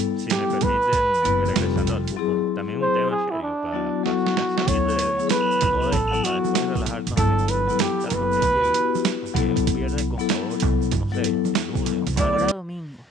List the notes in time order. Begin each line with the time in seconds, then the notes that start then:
Already playing: G3 B3 E4 A4
0.19 shaker
0.30 G4, snare, closed hi-hat, shaker
0.50 high conga, shaker
0.61 B4, kick, closed hi-hat, high conga, low conga, shaker
0.82 shaker
0.93 kick, closed hi-hat, shaker
1.14 shaker
1.22 F#1 F#3 B3 E4 B4, closed hi-hat, high conga, shaker
1.45 high conga, shaker
1.53 F1 G3 C4 F4 G4, snare, closed hi-hat, shaker
1.63 A4
1.76 kick, high conga, shaker
1.87 closed hi-hat, low conga, shaker
2.08 closed hi-hat, shaker
2.16 F#3 C4 E4 G#4
2.81 C5
3.11 G#4
3.31 E4
3.42 D4
3.73 F#3 B3 E4 F#4
4.04 F#3 B3 E4 F#4 A4, snare
4.27 snare
4.37 snare
4.58 snare
4.66 D2 F#3 B3 E4 A4 C#5, kick, closed hi-hat, shaker
4.89 shaker
4.99 closed hi-hat, shaker
5.18 F#3 B3 E4 G#4, shaker
5.27 A4 B4, snare, closed hi-hat, shaker
5.51 shaker
5.61 C#2, kick, closed hi-hat, high conga, low conga, shaker
5.82 shaker
5.92 A1 A4, kick, closed hi-hat, low conga, shaker
6.12 F#3 B3 E4 A4, shaker
6.24 F#4, closed hi-hat, high conga, shaker
6.45 high conga, shaker
6.55 snare, closed hi-hat, shaker
6.75 kick, shaker
6.86 closed hi-hat, low conga, shaker
7.07 F#1, closed hi-hat, shaker
7.16 G1 F#3 B3 E4 A4, kick, closed hi-hat, shaker
7.39 shaker
7.48 B4, closed hi-hat, shaker
7.68 F#3 B3 E4 A4, shaker
7.79 G4, snare, closed hi-hat, shaker
8.00 shaker
8.08 F#1 A#4, closed hi-hat, high conga, low conga, shaker
8.14 B4
8.32 shaker
8.42 D2, kick, closed hi-hat, low conga, shaker
8.61 B3 E4 F#4 G4, shaker
8.74 closed hi-hat, high conga, shaker
8.95 high conga, shaker
9.05 snare, closed hi-hat, shaker
9.26 shaker
9.34 C2 F#3 B3 E4 A4, kick, closed hi-hat, low conga, shaker
9.56 kick, closed hi-hat, shaker
9.67 kick, closed hi-hat, shaker
9.88 shaker
9.98 closed hi-hat, shaker
10.18 F#3 B3 E4 A4, shaker
10.29 snare, closed hi-hat, shaker
10.51 shaker
10.60 C2, kick, closed hi-hat, high conga, low conga, shaker
10.82 shaker
10.91 G1, kick, closed hi-hat, low conga, shaker
11.12 F#3 B3 E4 A4, shaker
11.24 closed hi-hat, high conga, shaker
11.45 high conga, shaker
11.55 snare, closed hi-hat, shaker
11.75 kick, shaker
11.86 closed hi-hat, low conga, shaker
12.07 C2, closed hi-hat, shaker
12.16 D2 F#3 B3 E4 A4 D5, kick, closed hi-hat, shaker
12.38 shaker
12.48 closed hi-hat